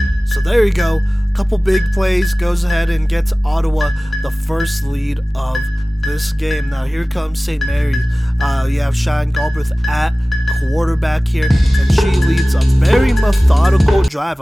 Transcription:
0.07 detuned saw bass G1
0.31 claves
0.79 claves
1.74 claves
2.22 claves
2.70 claves
3.81 claves
3.88 detuned saw bass G#1
4.12 claves
4.60 claves
5.55 claves
6.03 claves
6.51 claves
7.61 claves
7.69 detuned saw bass A#1
7.93 claves
8.40 claves
9.36 claves
9.84 claves
10.32 claves
10.48 claves
11.42 claves
11.50 detuned saw bass C2, kick, crash
11.66 closed hi-hat
11.74 cabasa, claves
11.90 kick, closed hi-hat
11.98 cross-stick
12.14 closed hi-hat
12.22 cabasa, claves
12.37 closed hi-hat, claves
12.61 closed hi-hat
12.69 cabasa
12.85 closed hi-hat
12.92 detuned saw bass G1, cross-stick
13.09 closed hi-hat
13.17 cabasa, claves
13.33 closed hi-hat
13.41 detuned saw bass C2
13.56 closed hi-hat
13.65 cabasa, claves
13.80 kick, closed hi-hat
13.88 cross-stick
14.04 closed hi-hat

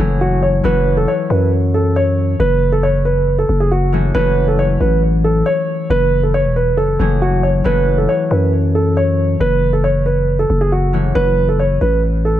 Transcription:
Already playing: grand piano A4
0.00 808-style bass F#1, harp E3 F#3 A3 C#4 G#4
0.21 grand piano F#4
0.42 grand piano C#5
0.64 808-style bass F#1, harp E3 F#3 A3 C#4 F#4, grand piano B4
0.97 grand piano A4
1.08 grand piano C#5
1.30 808-style bass F#2, grand piano B4
1.74 grand piano A4
1.96 grand piano C#5
2.40 808-style bass F#1, grand piano B4
2.72 grand piano A4
2.83 grand piano C#5
3.05 grand piano B4
3.39 grand piano A4
3.49 808-style bass F#1
3.60 grand piano G#4
3.71 grand piano F#4
3.92 harp E3 F#3 A3 C#4 F#4
4.15 808-style bass F#1, harp E3 F#3 A3 C#4 F#4, grand piano B4
4.48 grand piano A4
4.59 grand piano C#5
4.80 808-style bass A1, grand piano B4
5.24 grand piano A4
5.46 grand piano C#5
5.90 808-style bass F#1, grand piano B4
6.23 grand piano A4
6.34 grand piano C#5
6.45 808-style bass E1
6.56 grand piano B4
6.72 808-style bass F#1
6.77 grand piano A4
6.99 808-style bass F#1, harp E3 F#3 A3 C#4 G#4
7.22 grand piano F#4
7.43 grand piano C#5
7.64 808-style bass F#1, harp E3 F#3 A3 C#4 F#4, grand piano B4
7.98 grand piano A4
8.09 grand piano C#5
8.31 808-style bass F#2, grand piano B4
8.75 grand piano A4
8.97 grand piano C#5
9.40 808-style bass F#1, grand piano B4
9.73 grand piano A4
9.84 grand piano C#5
10.06 grand piano B4
10.39 grand piano A4
10.50 808-style bass F#1
10.61 grand piano G#4
10.72 grand piano F#4
10.93 harp E3 F#3 A3 C#4 F#4
11.15 808-style bass F#1, grand piano B4
11.49 grand piano A4
11.59 grand piano C#5
11.81 808-style bass A1, grand piano B4
12.25 grand piano A4

